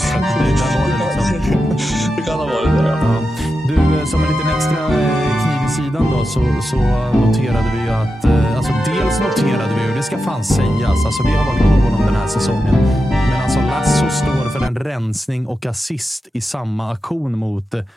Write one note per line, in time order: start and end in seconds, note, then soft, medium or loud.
0.00 0.17 D2 medium
0.00 0.18 D2 medium
0.00 0.18 D3 medium
0.00 0.18 D5 medium
0.00 0.18 F#5 medium
0.00 0.11 A5 medium
0.00 0.39 C6 medium
0.22 1.30 D5 medium
0.22 1.30 G5 medium
0.22 1.30 A#5 loud
0.39 0.55 G1 medium
0.39 0.55 G2 medium
0.39 0.55 D3 medium
0.39 0.55 G3 medium
0.39 0.55 A#3 medium
0.39 0.55 G4 medium
0.39 1.33 A#5 loud
0.77 0.93 D2 medium
0.77 0.93 D3 medium
1.15 1.30 G1 medium
1.15 1.31 G1 medium
1.15 1.30 G2 medium
1.38 1.43 B1 soft
1.38 1.42 B1 soft
1.42 1.47 C2 medium
1.42 1.48 C2 medium
1.47 1.52 C#2 medium
1.47 1.51 C#2 medium
1.47 1.67 D2 medium
1.47 1.67 D3 medium
1.47 1.67 G3 medium
1.47 1.67 A3 medium
1.47 1.67 G4 medium
1.52 1.68 D2 medium
1.52 1.68 A3 medium
1.52 1.68 D4 medium
1.52 1.68 G4 medium
1.52 2.61 A5 loud
1.90 2.05 A1 medium
1.90 2.06 A1 medium
1.90 2.05 A2 medium
1.90 2.05 A3 soft
1.90 2.06 D4 soft
1.90 2.05 G4 medium
1.90 2.26 D5 medium
1.90 2.18 A5 medium
2.19 2.23 G5 medium
2.27 2.43 D2 medium
2.27 2.43 D3 medium
2.27 2.43 A3 soft
2.27 2.43 D4 soft
2.27 2.43 G4 medium
2.27 2.36 D5 medium
2.46 3.17 G4 medium
2.46 3.17 A#4 medium
2.46 3.17 D#5 medium
2.64 2.80 D#2 medium
2.64 2.81 D#2 medium
2.64 2.80 D#3 medium
2.64 2.81 G3 medium
2.64 2.80 A#3 medium
2.64 2.81 A#3 medium
2.64 2.80 D#4 medium
2.64 2.80 G4 medium
2.64 2.81 G4 medium
2.64 3.73 A#5 loud
3.02 3.17 A#1 medium
3.02 3.18 A#1 medium
3.02 3.18 A#2 medium
3.02 3.18 A#3 medium
3.02 3.18 D#4 soft
3.02 3.18 G4 medium
3.39 3.55 D#2 medium
3.39 3.55 D#3 medium
3.39 3.55 A#3 medium
3.39 3.56 D#4 soft
3.39 3.56 G4 medium
3.76 3.92 D#2 loud
3.76 3.92 D#3 medium
3.76 3.92 G3 medium
3.76 3.92 C4 medium
3.76 3.92 D#4 medium
3.76 3.93 G4 medium
3.76 4.90 C6 loud
4.13 4.29 D#2 medium
4.13 4.29 D#3 medium
4.13 4.29 C4 soft
4.13 4.29 D#4 soft
4.13 4.29 G4 medium
4.13 4.43 C5 medium
4.13 4.42 D#5 medium
4.13 4.44 G5 medium
4.44 4.86 C5 medium
4.44 4.86 D#5 medium
4.44 4.70 F#5 medium
4.51 4.67 D#2 medium
4.51 4.67 D#3 medium
4.51 4.67 C4 medium
4.51 4.67 D#4 soft
4.51 4.67 G4 medium
4.72 4.80 G5 medium
4.88 5.04 D2 medium
4.88 5.04 D3 medium
4.88 5.04 F#3 medium
4.88 5.04 A3 medium
4.88 5.04 D4 medium
4.88 5.04 F#4 medium
4.88 5.42 D5 medium
4.88 5.08 F#5 medium
4.88 5.07 A5 medium
4.88 5.79 D6 loud
5.08 5.79 F#5 medium
5.08 5.79 A5 medium
5.08 5.79 C6 medium
5.26 5.41 A1 medium
5.26 5.42 A1 medium
5.26 5.42 A2 medium
5.26 5.42 A3 soft
5.26 5.42 D4 soft
5.26 5.42 F#4 medium
5.63 5.79 D2 medium
5.63 5.79 D3 medium
5.63 5.79 A3 soft
5.63 5.79 D4 soft
5.63 5.80 F#4 medium
5.99 6.16 G1 medium
5.99 6.17 G1 medium
5.99 6.16 G2 medium
5.99 6.16 D3 medium
5.99 6.16 G3 medium
5.99 6.17 A#3 medium
5.99 6.17 D4 medium
5.99 6.16 G4 medium
5.99 6.17 G4 medium
5.99 6.36 C6 medium
6.36 6.53 D2 medium
6.36 6.54 D2 medium
6.36 6.53 D3 medium
6.36 6.54 A#3 soft
6.36 6.54 D4 soft
6.36 6.54 G4 medium
6.36 7.09 A#5 medium
6.41 6.92 G5 medium
6.41 6.69 C6 medium
6.69 6.73 A#5 medium
6.75 6.91 G1 medium
6.75 6.91 G2 medium
6.75 6.91 A#3 soft
6.75 6.91 D4 soft
6.75 6.91 G4 medium
6.80 6.97 F#5 medium
6.99 7.06 G5 medium
7.12 7.29 A1 medium
7.12 7.29 A1 loud
7.12 7.29 A2 medium
7.12 7.29 E3 medium
7.12 7.29 A3 medium
7.12 7.28 C#4 medium
7.12 7.29 C#4 medium
7.12 7.29 G4 medium
7.12 7.51 A5 medium
7.49 7.66 E1 medium
7.49 7.67 E1 medium
7.49 7.66 E2 medium
7.49 7.66 A3 medium
7.49 7.66 C#4 soft
7.49 7.66 G4 medium
7.49 7.85 E5 medium
7.49 8.03 G5 medium
7.49 8.26 G5 medium
7.49 7.77 B5 loud
7.78 7.82 A5 medium
7.87 8.03 A1 medium
7.87 8.04 A1 medium
7.87 8.03 A2 medium
7.87 8.03 A3 medium
7.87 8.03 C#4 soft
7.87 8.03 G4 medium
7.87 7.95 E5 medium
8.05 8.14 F#5 medium
8.24 8.40 D2 medium
8.24 8.41 D2 loud
8.24 8.40 D3 medium
8.24 8.40 G3 medium
8.24 8.40 A#3 medium
8.24 8.41 A#3 medium
8.24 8.40 D4 medium
8.24 8.40 G4 medium
8.24 8.41 G4 medium
8.24 8.60 A#5 loud
8.62 8.78 D2 medium
8.62 8.78 D3 medium
8.62 8.78 C4 medium
8.62 8.78 D4 soft
8.62 8.78 F#4 medium
8.62 8.90 C5 medium
8.62 8.90 F#5 medium
8.62 8.92 A5 medium
8.62 9.33 C6 medium
8.91 9.34 A4 medium
8.91 9.34 C5 medium
8.91 9.17 F#5 loud
8.99 9.15 A1 medium
8.99 9.15 A2 medium
8.99 9.15 C4 medium
8.99 9.15 D4 soft
8.99 9.15 F#4 medium
9.20 10.09 A#4 medium
9.20 10.09 D5 medium
9.20 10.09 G5 medium
9.36 9.53 G1 medium
9.36 9.53 G2 medium
9.36 9.52 D3 medium
9.36 9.52 G3 medium
9.36 9.52 A#3 medium
9.36 9.53 A#3 medium
9.36 9.52 D4 medium
9.36 9.52 G4 medium
9.36 9.53 G4 medium
9.36 10.12 A#5 medium
9.73 9.90 D2 medium
9.73 9.90 D3 medium
9.73 9.89 A#3 medium
9.73 9.90 D4 soft
9.73 9.90 G4 medium
10.11 10.28 G1 medium
10.11 10.28 G2 medium
10.11 10.27 A#3 soft
10.11 10.28 D4 soft
10.11 10.28 G4 medium
10.11 10.30 A5 medium
10.31 10.50 A#5 medium
10.50 10.65 G1 loud
10.50 10.66 G1 loud
10.50 10.66 G2 medium
10.50 10.66 D3 medium
10.50 10.65 G3 medium
10.50 10.65 A#3 medium
10.50 10.66 A#3 medium
10.50 10.65 D4 medium
10.50 10.65 G4 medium
10.50 10.66 G4 medium
10.50 11.58 C6 loud
10.87 11.02 D2 medium
10.87 11.03 D2 medium
10.87 11.03 D3 medium
10.87 11.03 G3 soft
10.87 11.03 A#3 medium
10.87 11.03 A#3 soft
10.87 11.03 D4 soft
10.87 11.03 G4 medium
11.23 11.40 G1 medium
11.23 11.39 G2 medium
11.23 11.40 D3 medium
11.23 11.39 G3 soft
11.23 11.39 A#3 soft
11.23 11.40 A#3 medium
11.23 11.40 D4 soft
11.23 11.40 G4 medium
11.23 11.76 D5 medium
11.23 11.76 A5 loud
11.46 11.52 E1 medium
11.46 11.52 E2 medium
11.52 11.57 F1 medium
11.52 11.57 F2 medium
11.52 11.61 F#2 medium
11.58 11.62 F#1 medium
11.58 11.76 G1 loud
11.58 11.76 G2 medium
11.58 11.76 D#3 medium
11.58 11.77 G3 medium
11.58 11.76 A#3 medium
11.58 11.77 G4 medium
11.62 11.77 G1 loud
11.62 11.77 A#3 medium
11.62 11.77 D#4 medium
11.62 11.77 G4 medium
11.62 12.36 A#5 loud
11.81 11.89 G5 medium
11.97 12.14 G1 medium
11.97 12.15 G1 medium
11.97 12.14 G2 medium
11.97 12.13 D#3 medium
11.97 12.14 G3 soft
11.97 12.14 A#3 medium
11.97 12.14 A#3 soft
11.97 12.14 D#4 soft
11.97 12.14 G4 medium
11.97 12.50 G4 medium
11.97 12.50 A#4 medium
11.97 12.51 D#5 medium
12.35 12.51 G1 medium
12.35 12.52 G1 medium
12.35 12.51 G2 medium
12.35 12.51 D#3 soft
12.35 12.51 G3 soft
12.35 12.51 A#3 medium
12.35 12.51 A#3 soft
12.35 12.51 D#4 medium
12.35 12.51 G4 medium
12.35 12.65 A5 loud
12.60 12.64 A1 soft
12.60 12.64 A1 medium
12.65 12.68 A#1 medium
12.65 12.69 A#1 medium
12.65 12.73 B1 medium
12.65 12.73 A5 medium
12.69 12.73 B1 medium
12.69 12.88 C2 loud
12.69 12.88 C3 loud
12.69 12.88 D3 medium
12.69 12.88 G3 medium
12.69 12.88 C4 medium
12.69 12.88 D4 medium
12.69 12.88 E4 loud
12.73 12.89 C2 loud
12.73 12.88 C4 medium
12.73 12.88 E4 medium
12.73 13.85 G5 loud
13.10 13.26 G1 medium
13.10 13.26 G2 medium
13.10 13.26 D3 medium
13.10 13.26 G3 soft
13.10 13.25 C4 medium
13.10 13.26 C4 soft
13.10 13.25 D4 soft
13.10 13.25 E4 medium
13.10 13.27 E4 medium
13.10 13.62 D5 medium
13.10 13.48 E5 medium
13.10 13.37 A#5 loud
13.40 13.48 A5 loud
13.47 13.63 C2 medium
13.47 13.63 C3 medium
13.47 13.63 D3 soft
13.47 13.63 G3 soft
13.47 13.63 C4 medium
13.47 13.63 C4 soft
13.47 13.63 D4 soft
13.47 13.63 E4 medium
13.47 13.66 E5 loud
13.68 14.19 A#4 medium
13.68 14.38 D5 medium
13.68 14.38 F#5 loud
13.85 14.01 D2 loud
13.85 14.01 D2 medium
13.85 14.01 D3 medium
13.85 14.01 G3 medium
13.85 14.00 A#3 medium
13.85 14.01 A#3 medium
13.85 14.01 D4 medium
13.85 14.01 G4 medium
13.85 14.23 A#5 loud
14.21 14.38 D2 medium
14.21 14.38 D3 medium
14.21 14.38 F#3 soft
14.21 14.38 A3 medium
14.21 14.38 A3 soft
14.21 14.38 D4 soft
14.21 14.38 F#4 medium
14.21 14.59 D6 loud
14.60 14.68 A1 medium
14.60 14.68 A2 medium
14.60 14.68 D3 soft
14.60 14.68 F#3 soft
14.60 14.68 A3 soft
14.60 14.68 D4 soft
14.60 14.68 F#4 medium
14.60 14.65 F#5 medium
14.60 14.68 C6 medium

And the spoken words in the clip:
Så det, där var det liksom. det kan ha varit det, ja. Ja. Du, eh, som en liten extra eh, kniv i sidan då, så, så noterade vi ju att... eh, Alltså dels noterade vi, och det ska fan sägas, alltså vi har varit på honom den här säsongen. Men alltså Lasso står för en rensning och assist i samma aktion mot